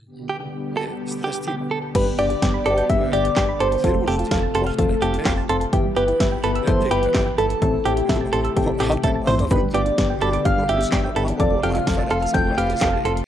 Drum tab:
CC |----------------|x---------------|----------------|----------------|
HH |----------------|x-xxx-xxx-xxx-xx|x-xxx-xxx-xxx-xx|x-xxx-xxx-xxx-xx|
CP |----------------|------------x---|------------x---|------------x---|
SD |----------------|----o-------o---|----o-------o---|----o-------o---|
T1 |----------------|----------------|----------------|----------------|
T2 |----------------|----------------|----------------|----------------|
FT |----------------|----------------|----------------|----------------|
BD |----------------|o---o---o---o---|o---o---o---o---|o---o---o---o---|

CC |----------------|----------------|----------------|
HH |x-xxx-xxx-xxx-ox|x-xxx-xxx-xxx-xx|x-xxx-xxx-xxx-xx|
CP |----------------|------------x---|------------x---|
SD |----o-----------|----o-------o---|----o-------o---|
T1 |------------o---|----------------|----------------|
T2 |--------------o-|----------------|----------------|
FT |---------------o|----------------|----------------|
BD |o---o---o---o---|o---o---o---o---|o---o---o---o---|